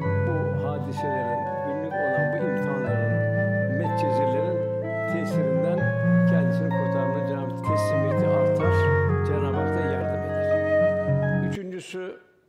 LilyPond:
<<
  \new Staff \with { instrumentName = "Flute" } { \time 3/4 \key a \lydian \tempo 4 = 63 b'8 r8 d''8 cis''8 d''8 b'8 | d''4 c''4 e''8 c''8 | \key ges \lydian des''4 des''8 r8 ees''8 c''8 | bes'8 aes'8 bes'8 ees''4. | }
  \new Staff \with { instrumentName = "Harp" } { \time 3/4 \key a \lydian <fis'' b''>4 a''4 g''4 | e''4 a''2 | \key ges \lydian aes''4 bes''4 c'''4 | des'''4 ges''4 \tuplet 3/2 { ees''4 aes''8 } | }
  \new Staff \with { instrumentName = "Harp" } { \time 3/4 \key a \lydian <g, fis'>16 g16 d16 b16 fis'16 b'16 fis'16 b'16 fis'16 d16 g16 d16 | a,16 e16 g16 c'16 e'16 a'16 e'16 a'16 e'16 g16 e16 g16 | \key ges \lydian bes,16 f16 bes16 des'16 c''16 f'16 c''16 f'16 aes,16 ees16 ges16 bes16 | ges,16 des16 ges16 bes16 ees'16 aes'16 ees'16 aes'16 ees'16 ges16 des16 ges16 | }
>>